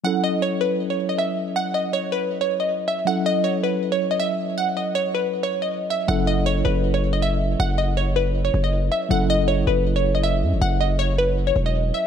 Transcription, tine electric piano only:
\new Staff \with { instrumentName = "Tine electric piano" } { \time 4/4 \key fis \dorian \tempo 4 = 159 <fis cis' e' a'>1~ | <fis cis' e' a'>1 | <fis cis' e' a'>1~ | <fis cis' e' a'>1 |
<fis cis' e' a'>1~ | <fis cis' e' a'>1 | <fis cis' e' a'>1~ | <fis cis' e' a'>1 | }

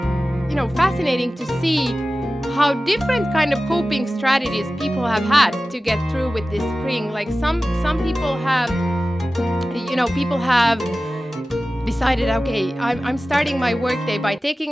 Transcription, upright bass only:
\new Staff \with { instrumentName = "Upright bass" } { \clef bass \time 4/4 \key bes \minor \tempo 4 = 84 c,2 c,2 | des,2 f,2 | ees,2 bes,,2 | f,2 f,2 |
bes,,2 f,2 | }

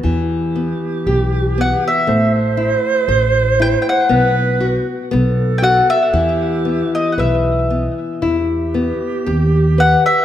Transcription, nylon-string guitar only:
\new Staff \with { instrumentName = "Nylon-string guitar" } { \time 2/4 \key e \minor \tempo 4 = 59 e8 b8 g'8 b8 | a8 e'8 c''8 e'8 | b8 fis'8 b8 fis'8 | e8 b8 b'8 b8 |
e'8 b8 g'8 b'8 | }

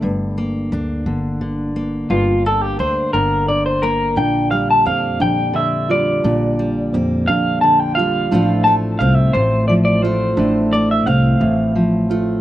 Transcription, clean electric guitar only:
\new Staff \with { instrumentName = "Clean electric guitar" } { \time 6/8 \key g \dorian \tempo 4. = 58 r2. | f'8 a'16 g'16 c''8 bes'8 d''16 c''16 bes'8 | g''8 f''16 a''16 f''8 g''8 e''8 d''8~ | d''4 r8 f''8 a''16 g''16 f''8~ |
f''8 a''8 f''16 e''16 c''8 d''16 d''16 c''8~ | c''8 d''16 e''16 f''4. r8 | }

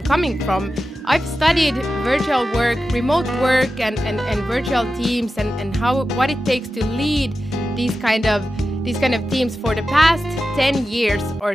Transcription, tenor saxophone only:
\new Staff \with { instrumentName = "Tenor saxophone" } { \time 4/4 \key g \phrygian \tempo 4 = 84 r2 f'16 g'4. f'16~ | f'16 b16 b8 r8. b'16 g'16 f'16 f'8 r4 | r1 | r4. r16 c''16 f'16 f'16 c''8 r4 | }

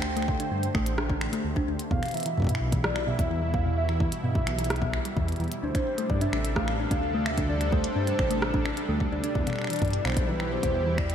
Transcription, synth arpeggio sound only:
\new Staff \with { instrumentName = "Synth arpeggio sound" } { \time 4/4 \key d \dorian \tempo 4 = 129 r16 a16 r16 d'16 d'16 r16 a16 r16 d'16 d'16 r16 a16 r16 d'16 d'16 r16 | b,16 r16 e16 e16 r16 b,16 r16 e16 e16 r16 b,16 r16 e16 e16 r16 b,16 | r16 e16 e16 r16 b,16 r16 e16 e16 r16 b,16 r16 g16 e16 r16 e16 r16 | d'16 d'16 r16 a16 r16 d'16 d'16 r16 a16 r16 d'16 d'16 r16 a16 r16 d'16 |
d'16 r16 a16 r16 d'16 d'16 r16 a16 r16 d'16 d'16 r16 a16 r16 d'16 d'16 | r16 b,16 r16 e16 e16 r16 b,16 r16 e16 e16 r16 b,16 r16 e16 e16 r16 | }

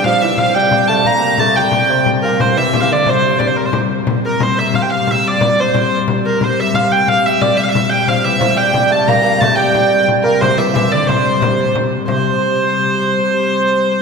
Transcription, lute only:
\new Staff \with { instrumentName = "Lute" } { \clef bass \time 6/8 \key c \mixolydian \tempo 4. = 120 f8 e8 f8 g8 g8 a8 | bes4 a8 g4 c8 | r8 bes,4 e8 e16 e16 d8 | c4 r2 |
r2. | r2. | r2. | r2. |
f8 e8 f8 g8 g8 a8 | bes8 bes16. bes32 a8 g4. | r8 bes,8 c8 e8 e8 d8 | c2 r4 |
c2.~ | c2. | }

